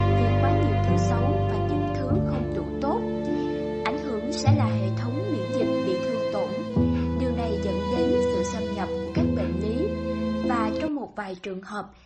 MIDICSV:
0, 0, Header, 1, 7, 480
1, 0, Start_track
1, 0, Key_signature, 0, "minor"
1, 0, Tempo, 807537
1, 1245, Time_signature, 6, 3, 24, 8
1, 1714, Tempo, 778210
1, 4594, Tempo, 815217
1, 5554, Tempo, 841515
1, 6522, End_track
2, 0, Start_track
2, 0, Title_t, "Harp"
2, 0, Program_c, 0, 46
2, 0, Note_on_c, 0, 67, 53
2, 0, Note_on_c, 0, 71, 47
2, 0, Note_on_c, 0, 74, 37
2, 0, Note_on_c, 0, 77, 41
2, 150, Note_off_c, 0, 67, 0
2, 157, Note_on_c, 0, 67, 44
2, 273, Note_off_c, 0, 77, 0
2, 280, Note_on_c, 0, 77, 33
2, 397, Note_off_c, 0, 71, 0
2, 404, Note_on_c, 0, 71, 35
2, 510, Note_off_c, 0, 67, 0
2, 517, Note_on_c, 0, 67, 52
2, 636, Note_off_c, 0, 74, 0
2, 644, Note_on_c, 0, 74, 41
2, 875, Note_off_c, 0, 67, 0
2, 882, Note_on_c, 0, 67, 47
2, 1120, Note_off_c, 0, 74, 0
2, 1127, Note_on_c, 0, 74, 35
2, 1262, Note_off_c, 0, 67, 0
2, 1265, Note_off_c, 0, 71, 0
2, 2631, Note_off_c, 0, 77, 0
2, 2707, Note_off_c, 0, 74, 0
2, 6522, End_track
3, 0, Start_track
3, 0, Title_t, "Violin section"
3, 0, Program_c, 1, 48
3, 0, Note_on_c, 1, 65, 63
3, 1106, Note_off_c, 1, 65, 0
3, 1244, Note_on_c, 1, 69, 39
3, 2662, Note_off_c, 1, 69, 0
3, 2683, Note_on_c, 1, 72, 49
3, 4080, Note_off_c, 1, 72, 0
3, 4092, Note_on_c, 1, 71, 62
3, 5523, Note_off_c, 1, 71, 0
3, 5548, Note_on_c, 1, 72, 44
3, 6522, Note_off_c, 1, 72, 0
3, 6522, End_track
4, 0, Start_track
4, 0, Title_t, "Analog synth pad"
4, 0, Program_c, 2, 89
4, 0, Note_on_c, 2, 55, 65
4, 0, Note_on_c, 2, 65, 65
4, 0, Note_on_c, 2, 74, 67
4, 1217, Note_off_c, 2, 74, 0
4, 1241, Note_off_c, 2, 65, 0
4, 1242, Note_off_c, 2, 55, 0
4, 1244, Note_on_c, 2, 57, 49
4, 1245, Note_on_c, 2, 74, 51
4, 1250, Note_on_c, 2, 65, 48
4, 2663, Note_off_c, 2, 74, 0
4, 2665, Note_off_c, 2, 65, 0
4, 2695, Note_on_c, 2, 64, 51
4, 2701, Note_on_c, 2, 72, 50
4, 4082, Note_off_c, 2, 57, 0
4, 4111, Note_on_c, 2, 71, 58
4, 4113, Note_on_c, 2, 55, 60
4, 4114, Note_off_c, 2, 72, 0
4, 5555, Note_off_c, 2, 71, 0
4, 5556, Note_off_c, 2, 55, 0
4, 5557, Note_off_c, 2, 64, 0
4, 5560, Note_on_c, 2, 57, 56
4, 5561, Note_on_c, 2, 72, 52
4, 5564, Note_on_c, 2, 64, 54
4, 6522, Note_off_c, 2, 57, 0
4, 6522, Note_off_c, 2, 64, 0
4, 6522, Note_off_c, 2, 72, 0
4, 6522, End_track
5, 0, Start_track
5, 0, Title_t, "Felt piano"
5, 0, Program_c, 3, 0
5, 0, Control_c, 3, 64, 127
5, 0, Note_on_c, 3, 43, 41
5, 0, Note_on_c, 3, 62, 37
5, 38, Note_on_c, 3, 67, 34
5, 282, Note_off_c, 3, 62, 0
5, 282, Note_on_c, 3, 62, 33
5, 426, Note_off_c, 3, 67, 0
5, 522, Note_on_c, 3, 53, 35
5, 667, Note_off_c, 3, 62, 0
5, 763, Note_on_c, 3, 67, 34
5, 908, Note_off_c, 3, 53, 0
5, 1004, Note_on_c, 3, 62, 31
5, 1150, Note_off_c, 3, 67, 0
5, 1221, Note_off_c, 3, 43, 0
5, 1244, Note_off_c, 3, 62, 0
5, 1246, Note_on_c, 3, 38, 31
5, 1255, Control_c, 3, 64, 0
5, 1370, Control_c, 3, 64, 127
5, 1953, Note_on_c, 3, 62, 28
5, 1955, Note_on_c, 3, 65, 28
5, 2660, Note_off_c, 3, 62, 0
5, 2661, Note_off_c, 3, 65, 0
5, 2663, Note_off_c, 3, 38, 0
5, 2687, Note_on_c, 3, 45, 37
5, 2698, Control_c, 3, 64, 0
5, 2797, Control_c, 3, 64, 127
5, 3394, Note_on_c, 3, 60, 34
5, 3396, Note_on_c, 3, 64, 39
5, 4081, Note_off_c, 3, 60, 0
5, 4082, Note_off_c, 3, 45, 0
5, 4082, Note_off_c, 3, 64, 0
5, 4107, Note_on_c, 3, 40, 52
5, 4117, Control_c, 3, 64, 0
5, 4202, Control_c, 3, 64, 127
5, 4832, Note_on_c, 3, 59, 39
5, 4832, Note_on_c, 3, 64, 43
5, 5530, Note_off_c, 3, 40, 0
5, 5531, Note_off_c, 3, 59, 0
5, 5531, Note_off_c, 3, 64, 0
5, 5542, Note_on_c, 3, 40, 37
5, 5565, Control_c, 3, 64, 0
5, 5653, Control_c, 3, 64, 127
5, 6267, Note_on_c, 3, 60, 27
5, 6269, Note_on_c, 3, 64, 28
5, 6522, Note_off_c, 3, 40, 0
5, 6522, Note_off_c, 3, 60, 0
5, 6522, Note_off_c, 3, 64, 0
5, 6522, End_track
6, 0, Start_track
6, 0, Title_t, "Cello"
6, 0, Program_c, 4, 42
6, 0, Note_on_c, 4, 59, 62
6, 978, Note_off_c, 4, 59, 0
6, 1244, Note_on_c, 4, 53, 34
6, 2662, Note_off_c, 4, 53, 0
6, 2679, Note_on_c, 4, 52, 42
6, 4078, Note_off_c, 4, 52, 0
6, 4100, Note_on_c, 4, 55, 51
6, 5527, Note_off_c, 4, 55, 0
6, 5546, Note_on_c, 4, 57, 41
6, 6522, Note_off_c, 4, 57, 0
6, 6522, End_track
7, 0, Start_track
7, 0, Title_t, "Double bass"
7, 0, Program_c, 5, 43
7, 0, Note_on_c, 5, 31, 58
7, 1219, Note_off_c, 5, 31, 0
7, 6522, End_track
0, 0, End_of_file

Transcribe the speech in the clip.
vì quá nhiều thứ xấu và những thứ không đủ tốt, ảnh hưởng sẽ là hệ thống miễn dịch bị thương tổn. Điều này dẫn đến sự xâm nhập của các bệnh lý, và trong một vài trường hợp